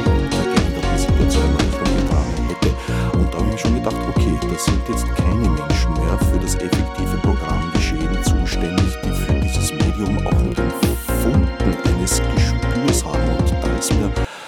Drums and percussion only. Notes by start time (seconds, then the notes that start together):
0.06 kick, closed hi-hat
0.19 closed hi-hat
0.32 open hi-hat
0.44 closed hi-hat
0.57 kick, snare, clap, closed hi-hat
0.70 closed hi-hat
0.83 open hi-hat
0.96 closed hi-hat
1.08 kick, closed hi-hat
1.21 kick, snare, closed hi-hat
1.34 open hi-hat
1.60 kick, snare, clap, closed hi-hat
1.73 snare, closed hi-hat
1.85 snare, open hi-hat
1.98 snare, closed hi-hat
2.11 kick, closed hi-hat, crash
2.24 closed hi-hat
2.37 closed hi-hat
2.50 closed hi-hat
2.62 kick, snare, closed hi-hat
2.75 closed hi-hat
2.88 closed hi-hat
3.01 closed hi-hat
3.14 kick, closed hi-hat
3.27 closed hi-hat
3.39 closed hi-hat
3.52 closed hi-hat
3.65 kick, snare, closed hi-hat
3.78 closed hi-hat
3.90 closed hi-hat
4.03 closed hi-hat
4.16 kick, closed hi-hat
4.29 closed hi-hat
4.42 closed hi-hat
4.55 closed hi-hat
4.67 kick, snare, closed hi-hat
4.80 closed hi-hat
4.93 closed hi-hat
5.06 closed hi-hat
5.19 kick, closed hi-hat
5.32 kick, closed hi-hat
5.44 closed hi-hat
5.57 closed hi-hat
5.70 kick, snare, closed hi-hat
5.83 closed hi-hat
5.96 closed hi-hat
6.08 closed hi-hat
6.21 kick, closed hi-hat
6.34 closed hi-hat
6.47 closed hi-hat
6.60 closed hi-hat
6.73 kick, snare, closed hi-hat
6.85 closed hi-hat
6.98 closed hi-hat
7.11 closed hi-hat
7.24 kick, closed hi-hat
7.37 closed hi-hat
7.50 closed hi-hat
7.62 closed hi-hat
7.75 kick, snare, closed hi-hat
7.88 closed hi-hat
8.01 closed hi-hat
8.14 closed hi-hat
8.26 kick, closed hi-hat
8.39 closed hi-hat
8.52 closed hi-hat
8.65 closed hi-hat
8.78 kick, snare, closed hi-hat
8.91 closed hi-hat
9.03 closed hi-hat
9.16 closed hi-hat
9.29 kick, closed hi-hat
9.42 kick, closed hi-hat
9.55 closed hi-hat
9.67 closed hi-hat
9.80 kick, snare, closed hi-hat
9.93 closed hi-hat
10.06 closed hi-hat
10.19 closed hi-hat
10.32 kick, closed hi-hat
10.44 closed hi-hat
10.57 closed hi-hat
10.70 closed hi-hat
10.83 kick, snare, closed hi-hat
10.96 closed hi-hat
11.08 closed hi-hat
11.21 closed hi-hat
11.34 kick, closed hi-hat
11.47 closed hi-hat
11.60 closed hi-hat
11.73 closed hi-hat
11.85 kick, snare, closed hi-hat
11.98 closed hi-hat
12.11 closed hi-hat
12.24 closed hi-hat
12.37 kick, closed hi-hat
12.50 closed hi-hat
12.62 closed hi-hat
12.75 closed hi-hat
12.88 kick, snare, closed hi-hat
13.01 closed hi-hat
13.14 closed hi-hat
13.27 closed hi-hat
13.39 kick, closed hi-hat
13.52 kick, closed hi-hat
13.65 closed hi-hat
13.78 closed hi-hat
13.91 kick, snare, closed hi-hat
14.04 closed hi-hat
14.16 closed hi-hat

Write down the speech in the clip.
der geänderten Situation Rechnung getragen hätte. Und da habe ich mir schon gedacht, okay, das sind jetzt keine Menschen mehr für das effektive Programmgeschehen zuständig, die für dieses Medium auch nur den Funken eines Gespürs haben. Und da ist mir